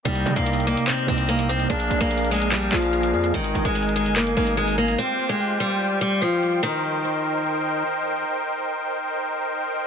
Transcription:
0.05 808-style bass C2, tine electric piano C3 A#3 D#4, steel-string acoustic guitar G3, accordion C4 G4 A#4 D#5, closed hi-hat
0.15 closed hi-hat
0.26 808-style bass C3, closed hi-hat
0.36 808-style bass C2, steel-string acoustic guitar A#3, closed hi-hat
0.46 closed hi-hat
0.53 closed hi-hat
0.60 closed hi-hat
0.67 steel-string acoustic guitar A#3, closed hi-hat
0.77 closed hi-hat
0.87 steel-string acoustic guitar C4, clap, closed hi-hat
0.98 closed hi-hat
1.06 808-style bass C2, tine electric piano C3 A#3 D#4, steel-string acoustic guitar C4, closed hi-hat
1.18 closed hi-hat
1.29 steel-string acoustic guitar A#3, closed hi-hat
1.39 closed hi-hat
1.49 steel-string acoustic guitar C4
1.59 closed hi-hat
1.69 808-style bass A#1, tine electric piano A#3 G#4 D5, accordion D4 G#4 A#4 F5, steel-string acoustic guitar D4, closed hi-hat
1.80 closed hi-hat
1.90 808-style bass A#1, closed hi-hat
2.00 808-style bass A#1, steel-string acoustic guitar A#3, closed hi-hat
2.11 closed hi-hat
2.18 closed hi-hat
2.24 closed hi-hat
2.31 steel-string acoustic guitar G#3, open hi-hat
2.42 closed hi-hat
2.51 steel-string acoustic guitar G3, clap, closed hi-hat
2.62 closed hi-hat
2.71 808-style bass A#1, steel-string acoustic guitar F3, tine electric piano A#3 G#4 D5, clap, closed hi-hat
2.82 closed hi-hat
2.93 closed hi-hat
3.03 closed hi-hat
3.12 808-style bass F2, tine electric piano A#3 G#4 D5
3.24 closed hi-hat
3.33 808-style bass G#1, steel-string acoustic guitar D#3, tine electric piano G#3 D#4 A#4, accordion D#4 G#5, closed hi-hat
3.44 closed hi-hat
3.55 808-style bass G#1, closed hi-hat
3.65 808-style bass G#1, steel-string acoustic guitar G#3, closed hi-hat
3.75 closed hi-hat
3.82 closed hi-hat
3.89 closed hi-hat
3.96 steel-string acoustic guitar G#3, closed hi-hat
4.06 808-style bass G1, closed hi-hat
4.16 steel-string acoustic guitar A#3, clap, closed hi-hat
4.27 closed hi-hat
4.36 808-style bass G#1, tine electric piano G#3 D#4 A#4, steel-string acoustic guitar A#3, closed hi-hat
4.47 closed hi-hat
4.57 steel-string acoustic guitar G#3, closed hi-hat
4.68 closed hi-hat
4.78 steel-string acoustic guitar A#3
4.88 closed hi-hat
4.98 steel-string acoustic guitar C4, accordion F4 G4 C5 G5, closed hi-hat
5.29 steel-string acoustic guitar G#3
5.60 steel-string acoustic guitar G3
6.01 steel-string acoustic guitar G3
6.22 steel-string acoustic guitar F3
6.63 steel-string acoustic guitar D#3, accordion D#4 A#4 C5 G5

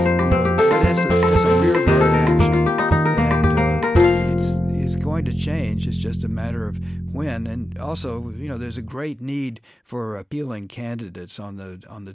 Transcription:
Already playing: fingered electric bass F2, kora F3 A#3 D#4 F4 G4 A#4, balafon C5
0.05 kora C5
0.19 kora G4, calabash click
0.31 kora C4, calabash thump
0.45 kora G4
0.58 kora A4, balafon A4
0.71 kora F4, calabash click
0.83 fingered electric bass F3, kora F4, calabash thump, calabash click
0.97 kora C5
1.09 fingered electric bass F2, kora C4, balafon A4, calabash click
1.23 kora A4, calabash click
1.27 balafon A4
1.35 kora A4, calabash thump
1.46 kora C4, balafon A4, calabash click
1.62 balafon F4
1.75 kora C5, calabash click
1.87 fingered electric bass D#2, kora D#3, balafon G4, calabash thump, calabash click
2.01 kora A4
2.14 kora A#4
2.27 kora F4, calabash click
2.39 kora A#3, calabash thump
2.52 kora F4, calabash click
2.66 kora G4
2.78 kora D#4, calabash click
2.91 fingered electric bass D#3, kora D#4, calabash thump
3.05 kora A#4
3.17 fingered electric bass D#2, kora A#3, calabash click
3.31 kora G4, calabash click
3.44 kora G4, calabash thump, calabash click
3.57 kora A#3
3.83 kora A#4, calabash click
3.95 fingered electric bass F1, kora F3, balafon F4, calabash thump
4.00 kora F4
4.04 kora F5

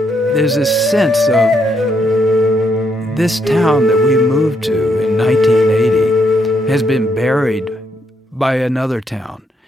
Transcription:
Already playing: cello A2, ney A4
0.09 ney B4
0.51 ney D5
0.57 ney C#5
0.86 ney D5
1.34 ney E5
1.53 ney D5
1.61 ney C#5
1.76 ney B4
1.89 ney A4
3.44 ney G#4
3.64 ney A4
4.62 cello A2, ney A4

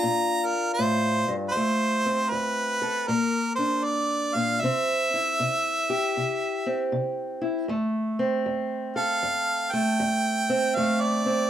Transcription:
Already playing: steel-string acoustic guitar A#3 D4 F4, harmonica A#5
0.03 steel-string acoustic guitar A#2
0.47 harmonica A#4
0.74 harmonica C5
0.79 steel-string acoustic guitar A2
1.28 steel-string acoustic guitar G2
1.49 harmonica B4 C5
1.56 steel-string acoustic guitar F2 A3
2.06 steel-string acoustic guitar C4
2.29 steel-string acoustic guitar F2, harmonica B4
2.82 steel-string acoustic guitar A4
3.08 steel-string acoustic guitar A#2 A#3, harmonica A#4
3.56 steel-string acoustic guitar D4, harmonica C5
3.84 harmonica D5
4.35 steel-string acoustic guitar A#2, harmonica F5
4.61 steel-string acoustic guitar C3 C4, harmonica E5
5.14 steel-string acoustic guitar E4
5.40 steel-string acoustic guitar C3
5.90 steel-string acoustic guitar G4
6.17 steel-string acoustic guitar C3
6.66 steel-string acoustic guitar C4
6.92 steel-string acoustic guitar C3
7.41 steel-string acoustic guitar E4
7.68 steel-string acoustic guitar F2 A3
8.19 steel-string acoustic guitar C4
8.46 steel-string acoustic guitar F2
8.96 steel-string acoustic guitar A4, harmonica F5
9.23 steel-string acoustic guitar F2
9.73 steel-string acoustic guitar A3, harmonica G5
10.00 steel-string acoustic guitar F2
10.50 steel-string acoustic guitar C4
10.76 steel-string acoustic guitar F2 A3, harmonica F5
11.01 harmonica D5
11.26 steel-string acoustic guitar C4

